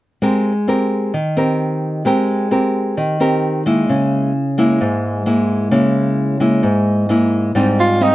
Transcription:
0, 0, Header, 1, 4, 480
1, 0, Start_track
1, 0, Key_signature, -4, "major"
1, 0, Tempo, 458365
1, 229, Time_signature, 4, 2, 24, 8
1, 8534, End_track
2, 0, Start_track
2, 0, Title_t, "Vibraphone"
2, 0, Program_c, 0, 11
2, 8123, Control_c, 0, 64, 127
2, 8390, Note_on_c, 0, 77, 42
2, 8534, Note_off_c, 0, 77, 0
2, 8534, End_track
3, 0, Start_track
3, 0, Title_t, "Tenor saxophone"
3, 0, Program_c, 1, 66
3, 8167, Note_on_c, 1, 65, 91
3, 8409, Note_on_c, 1, 63, 92
3, 8425, Note_off_c, 1, 65, 0
3, 8534, Note_off_c, 1, 63, 0
3, 8534, End_track
4, 0, Start_track
4, 0, Title_t, "Nylon-string guitar"
4, 0, Program_c, 2, 24
4, 229, Note_on_c, 2, 56, 62
4, 230, Note_on_c, 2, 60, 52
4, 233, Note_on_c, 2, 67, 45
4, 240, Note_on_c, 2, 70, 50
4, 538, Note_off_c, 2, 60, 0
4, 540, Note_off_c, 2, 67, 0
4, 544, Note_off_c, 2, 70, 0
4, 708, Note_on_c, 2, 60, 53
4, 713, Note_on_c, 2, 67, 49
4, 720, Note_on_c, 2, 70, 51
4, 1166, Note_off_c, 2, 56, 0
4, 1186, Note_off_c, 2, 60, 0
4, 1190, Note_off_c, 2, 67, 0
4, 1191, Note_off_c, 2, 70, 0
4, 1191, Note_on_c, 2, 51, 61
4, 1431, Note_on_c, 2, 60, 56
4, 1436, Note_on_c, 2, 67, 52
4, 1443, Note_on_c, 2, 70, 60
4, 2113, Note_off_c, 2, 60, 0
4, 2116, Note_off_c, 2, 67, 0
4, 2118, Note_off_c, 2, 70, 0
4, 2127, Note_off_c, 2, 51, 0
4, 2146, Note_on_c, 2, 56, 60
4, 2154, Note_on_c, 2, 60, 53
4, 2154, Note_on_c, 2, 67, 50
4, 2161, Note_on_c, 2, 70, 55
4, 2592, Note_off_c, 2, 60, 0
4, 2595, Note_off_c, 2, 67, 0
4, 2596, Note_off_c, 2, 70, 0
4, 2630, Note_on_c, 2, 60, 53
4, 2633, Note_on_c, 2, 67, 50
4, 2639, Note_on_c, 2, 70, 53
4, 3086, Note_off_c, 2, 56, 0
4, 3114, Note_on_c, 2, 51, 63
4, 3312, Note_off_c, 2, 60, 0
4, 3314, Note_off_c, 2, 67, 0
4, 3316, Note_off_c, 2, 70, 0
4, 3351, Note_on_c, 2, 60, 52
4, 3357, Note_on_c, 2, 67, 54
4, 3362, Note_on_c, 2, 70, 59
4, 3793, Note_off_c, 2, 60, 0
4, 3796, Note_off_c, 2, 67, 0
4, 3798, Note_off_c, 2, 70, 0
4, 3831, Note_on_c, 2, 56, 52
4, 3839, Note_on_c, 2, 58, 52
4, 3840, Note_on_c, 2, 64, 63
4, 4049, Note_off_c, 2, 51, 0
4, 4078, Note_on_c, 2, 49, 66
4, 4514, Note_off_c, 2, 56, 0
4, 4515, Note_off_c, 2, 58, 0
4, 4518, Note_off_c, 2, 64, 0
4, 4794, Note_on_c, 2, 56, 57
4, 4800, Note_on_c, 2, 58, 61
4, 4804, Note_on_c, 2, 64, 63
4, 5011, Note_off_c, 2, 49, 0
4, 5036, Note_on_c, 2, 44, 68
4, 5475, Note_off_c, 2, 56, 0
4, 5478, Note_off_c, 2, 58, 0
4, 5479, Note_off_c, 2, 64, 0
4, 5509, Note_on_c, 2, 56, 47
4, 5515, Note_on_c, 2, 58, 47
4, 5515, Note_on_c, 2, 64, 54
4, 5952, Note_off_c, 2, 56, 0
4, 5954, Note_off_c, 2, 58, 0
4, 5955, Note_off_c, 2, 64, 0
4, 5970, Note_off_c, 2, 44, 0
4, 5983, Note_on_c, 2, 49, 64
4, 5985, Note_on_c, 2, 56, 52
4, 5991, Note_on_c, 2, 58, 52
4, 5991, Note_on_c, 2, 64, 53
4, 6669, Note_off_c, 2, 56, 0
4, 6670, Note_off_c, 2, 58, 0
4, 6673, Note_off_c, 2, 64, 0
4, 6702, Note_on_c, 2, 56, 52
4, 6706, Note_on_c, 2, 58, 54
4, 6713, Note_on_c, 2, 64, 63
4, 6924, Note_off_c, 2, 49, 0
4, 6944, Note_on_c, 2, 44, 64
4, 7388, Note_off_c, 2, 56, 0
4, 7390, Note_off_c, 2, 58, 0
4, 7392, Note_off_c, 2, 64, 0
4, 7425, Note_on_c, 2, 56, 48
4, 7433, Note_on_c, 2, 58, 50
4, 7436, Note_on_c, 2, 64, 55
4, 7870, Note_off_c, 2, 56, 0
4, 7872, Note_off_c, 2, 58, 0
4, 7874, Note_off_c, 2, 64, 0
4, 7882, Note_off_c, 2, 44, 0
4, 7905, Note_on_c, 2, 44, 63
4, 7908, Note_on_c, 2, 55, 49
4, 7910, Note_on_c, 2, 60, 51
4, 7917, Note_on_c, 2, 63, 56
4, 8349, Note_off_c, 2, 55, 0
4, 8351, Note_off_c, 2, 60, 0
4, 8353, Note_off_c, 2, 63, 0
4, 8381, Note_on_c, 2, 55, 48
4, 8387, Note_on_c, 2, 60, 52
4, 8392, Note_on_c, 2, 63, 54
4, 8534, Note_off_c, 2, 44, 0
4, 8534, Note_off_c, 2, 55, 0
4, 8534, Note_off_c, 2, 60, 0
4, 8534, Note_off_c, 2, 63, 0
4, 8534, End_track
0, 0, End_of_file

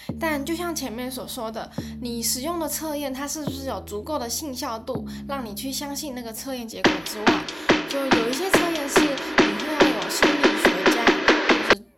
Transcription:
0, 0, Header, 1, 3, 480
1, 0, Start_track
1, 0, Tempo, 422535
1, 105, Time_signature, 4, 2, 24, 8
1, 13328, End_track
2, 0, Start_track
2, 0, Title_t, "808-style bass"
2, 0, Program_c, 0, 38
2, 104, Note_on_c, 0, 38, 86
2, 2002, Note_off_c, 0, 38, 0
2, 2023, Note_on_c, 0, 38, 85
2, 3922, Note_off_c, 0, 38, 0
2, 3943, Note_on_c, 0, 40, 84
2, 5602, Note_off_c, 0, 40, 0
2, 5624, Note_on_c, 0, 37, 93
2, 7522, Note_off_c, 0, 37, 0
2, 13328, End_track
3, 0, Start_track
3, 0, Title_t, "Drums"
3, 7782, Note_on_c, 9, 38, 49
3, 7782, Note_on_c, 9, 42, 83
3, 7784, Note_on_c, 9, 36, 97
3, 7896, Note_off_c, 9, 38, 0
3, 7896, Note_off_c, 9, 42, 0
3, 7897, Note_off_c, 9, 36, 0
3, 8022, Note_on_c, 9, 42, 63
3, 8136, Note_off_c, 9, 42, 0
3, 8262, Note_on_c, 9, 38, 49
3, 8262, Note_on_c, 9, 42, 81
3, 8264, Note_on_c, 9, 36, 93
3, 8376, Note_off_c, 9, 38, 0
3, 8376, Note_off_c, 9, 42, 0
3, 8378, Note_off_c, 9, 36, 0
3, 8503, Note_on_c, 9, 42, 63
3, 8616, Note_off_c, 9, 42, 0
3, 8743, Note_on_c, 9, 38, 53
3, 8743, Note_on_c, 9, 42, 78
3, 8745, Note_on_c, 9, 36, 94
3, 8857, Note_off_c, 9, 38, 0
3, 8857, Note_off_c, 9, 42, 0
3, 8858, Note_off_c, 9, 36, 0
3, 8983, Note_on_c, 9, 42, 68
3, 9097, Note_off_c, 9, 42, 0
3, 9223, Note_on_c, 9, 38, 53
3, 9223, Note_on_c, 9, 42, 83
3, 9225, Note_on_c, 9, 36, 102
3, 9337, Note_off_c, 9, 38, 0
3, 9337, Note_off_c, 9, 42, 0
3, 9338, Note_off_c, 9, 36, 0
3, 9464, Note_on_c, 9, 42, 71
3, 9577, Note_off_c, 9, 42, 0
3, 9704, Note_on_c, 9, 38, 59
3, 9704, Note_on_c, 9, 42, 82
3, 9705, Note_on_c, 9, 36, 96
3, 9817, Note_off_c, 9, 38, 0
3, 9817, Note_off_c, 9, 42, 0
3, 9818, Note_off_c, 9, 36, 0
3, 9944, Note_on_c, 9, 42, 66
3, 10058, Note_off_c, 9, 42, 0
3, 10185, Note_on_c, 9, 36, 97
3, 10185, Note_on_c, 9, 38, 66
3, 10185, Note_on_c, 9, 42, 83
3, 10298, Note_off_c, 9, 36, 0
3, 10298, Note_off_c, 9, 38, 0
3, 10298, Note_off_c, 9, 42, 0
3, 10424, Note_on_c, 9, 42, 66
3, 10538, Note_off_c, 9, 42, 0
3, 10663, Note_on_c, 9, 38, 68
3, 10663, Note_on_c, 9, 42, 83
3, 10665, Note_on_c, 9, 36, 98
3, 10776, Note_off_c, 9, 38, 0
3, 10776, Note_off_c, 9, 42, 0
3, 10778, Note_off_c, 9, 36, 0
3, 10902, Note_on_c, 9, 42, 68
3, 11016, Note_off_c, 9, 42, 0
3, 11141, Note_on_c, 9, 38, 68
3, 11141, Note_on_c, 9, 42, 86
3, 11144, Note_on_c, 9, 36, 99
3, 11255, Note_off_c, 9, 38, 0
3, 11255, Note_off_c, 9, 42, 0
3, 11258, Note_off_c, 9, 36, 0
3, 11382, Note_on_c, 9, 42, 72
3, 11495, Note_off_c, 9, 42, 0
3, 11623, Note_on_c, 9, 38, 76
3, 11623, Note_on_c, 9, 42, 82
3, 11624, Note_on_c, 9, 36, 97
3, 11736, Note_off_c, 9, 38, 0
3, 11736, Note_off_c, 9, 42, 0
3, 11737, Note_off_c, 9, 36, 0
3, 11863, Note_on_c, 9, 38, 73
3, 11863, Note_on_c, 9, 42, 62
3, 11977, Note_off_c, 9, 38, 0
3, 11977, Note_off_c, 9, 42, 0
3, 12103, Note_on_c, 9, 38, 82
3, 12103, Note_on_c, 9, 42, 84
3, 12104, Note_on_c, 9, 36, 102
3, 12217, Note_off_c, 9, 36, 0
3, 12217, Note_off_c, 9, 38, 0
3, 12217, Note_off_c, 9, 42, 0
3, 12343, Note_on_c, 9, 38, 83
3, 12343, Note_on_c, 9, 42, 65
3, 12456, Note_off_c, 9, 38, 0
3, 12456, Note_off_c, 9, 42, 0
3, 12582, Note_on_c, 9, 38, 82
3, 12582, Note_on_c, 9, 42, 82
3, 12584, Note_on_c, 9, 36, 98
3, 12695, Note_off_c, 9, 38, 0
3, 12695, Note_off_c, 9, 42, 0
3, 12697, Note_off_c, 9, 36, 0
3, 12822, Note_on_c, 9, 38, 86
3, 12822, Note_on_c, 9, 42, 72
3, 12936, Note_off_c, 9, 38, 0
3, 12936, Note_off_c, 9, 42, 0
3, 13063, Note_on_c, 9, 38, 88
3, 13063, Note_on_c, 9, 42, 83
3, 13064, Note_on_c, 9, 36, 103
3, 13176, Note_off_c, 9, 38, 0
3, 13176, Note_off_c, 9, 42, 0
3, 13177, Note_off_c, 9, 36, 0
3, 13328, End_track
0, 0, End_of_file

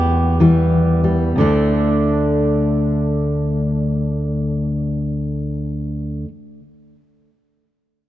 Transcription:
0, 0, Header, 1, 2, 480
1, 0, Start_track
1, 0, Tempo, 597610
1, 555, Tempo, 667408
1, 1027, Time_signature, 3, 2, 24, 8
1, 2955, Tempo, 686499
1, 5788, End_track
2, 0, Start_track
2, 0, Title_t, "Steel-string acoustic guitar"
2, 0, Program_c, 0, 25
2, 0, Note_on_c, 0, 40, 60
2, 0, Note_on_c, 0, 59, 42
2, 0, Note_on_c, 0, 67, 76
2, 323, Note_on_c, 0, 52, 43
2, 329, Note_on_c, 0, 55, 35
2, 796, Note_off_c, 0, 55, 0
2, 805, Note_on_c, 0, 55, 37
2, 1002, Note_off_c, 0, 40, 0
2, 1005, Note_off_c, 0, 52, 0
2, 1030, Note_off_c, 0, 67, 0
2, 1033, Note_off_c, 0, 59, 0
2, 1034, Note_on_c, 0, 38, 48
2, 1036, Note_off_c, 0, 55, 0
2, 1050, Note_on_c, 0, 50, 47
2, 1063, Note_on_c, 0, 57, 43
2, 1071, Note_on_c, 0, 62, 58
2, 4500, Note_off_c, 0, 38, 0
2, 4507, Note_off_c, 0, 62, 0
2, 4515, Note_off_c, 0, 50, 0
2, 4528, Note_off_c, 0, 57, 0
2, 5788, End_track
0, 0, End_of_file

